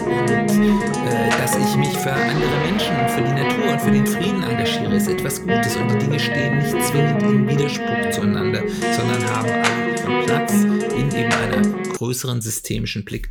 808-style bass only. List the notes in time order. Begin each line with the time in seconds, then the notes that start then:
Already playing: A#1
0.80 G#1
0.90 G#1
1.32 G#2
1.43 G#1
1.53 F#1
1.73 G#1
1.85 G#1
2.05 D#2
2.15 D#1
2.36 D#2
2.47 D#2
2.99 F#1
3.10 D#2
3.19 D#1
3.61 D1
4.14 B1
4.24 A#1
4.44 F#2
4.86 B1
5.07 B1
5.18 B1
5.39 D#2
5.49 A#1
5.69 B1
5.80 A#2
6.32 F2
6.53 A#1
7.47 G#1
7.57 G#1
7.99 G#2
8.10 G#1
8.19 F#1
8.40 G#1
8.51 G#1
8.72 D#2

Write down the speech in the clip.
Und äh, dass ich mich für andere Menschen und für die Natur und für den Frieden engagiere, ist etwas Gutes. Und die Dinge stehen nicht zwingend in Widerspruch zueinander, sondern haben alle ihren Platz in eben einer größeren systemischen Blick.